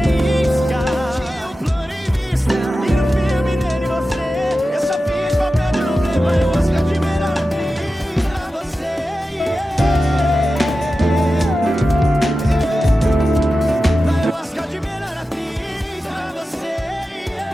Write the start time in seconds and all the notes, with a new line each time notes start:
Already playing: G3 A3 C4 D4 F4
0.04 D2 G3 A3 C4 E4 C5, kick, closed hi-hat
0.08 F4
0.45 closed hi-hat
0.87 cross-stick, closed hi-hat
1.26 closed hi-hat
1.68 kick, closed hi-hat
2.05 muted fingered electric bass stroke, kick, closed hi-hat
2.32 C2
2.46 G3 A3 C4 E4, cross-stick, closed hi-hat
2.51 G4
2.87 C2 G3 A#3 D4 D#4 F4 D5, kick, closed hi-hat
3.09 closed hi-hat
3.29 C5, closed hi-hat
3.70 closed hi-hat
4.11 cross-stick, closed hi-hat
4.51 D5, cross-stick, closed hi-hat
4.93 closed hi-hat
5.30 kick, closed hi-hat
5.34 muted fingered electric bass stroke
5.54 A#1 D#5, kick
5.72 G3 A#3 C4 D#4, cross-stick, closed hi-hat
5.77 F4
5.96 kick
6.12 F2 G3 A#3 D4 D#4 C5, closed hi-hat
6.17 F4
6.34 kick, closed hi-hat
6.53 E2 G3 B3 D4 E4 D5, kick, closed hi-hat
6.57 F4
6.64 F#4
6.78 cross-stick
6.95 closed hi-hat
7.36 cross-stick, closed hi-hat
7.59 cross-stick
7.76 cross-stick, closed hi-hat
8.17 kick, snare
9.39 E5
9.78 D2 D3 A3 C4 D4 F4 A4 F5, kick, closed hi-hat, crash, shaker
9.82 G4
10.02 shaker
10.18 closed hi-hat
10.43 shaker
10.55 B5
10.60 A5, finger snap, snare, closed hi-hat, shaker
10.81 shaker
10.99 E2 A3 C4 E4 F4, snare, closed hi-hat
11.03 A4
11.21 shaker
11.39 F5, closed hi-hat, shaker
11.62 A3 C4 D4 F4, shaker
11.66 G4
11.78 kick, closed hi-hat
11.82 D2
12.02 D3, kick, shaker
12.22 finger snap, snare, closed hi-hat, shaker
12.23 finger snap, muted fingered electric bass stroke
12.45 D2, kick, shaker
12.61 E5, closed hi-hat
12.81 A1, kick, closed hi-hat, shaker
13.01 D2 A3 C4 E4 F4, kick, closed hi-hat, shaker
13.06 A4
13.25 shaker
13.42 closed hi-hat
13.66 shaker
13.84 E2, finger snap, snare, closed hi-hat, shaker
14.06 shaker
14.23 A3 C4 E4 F4, closed hi-hat
14.27 A4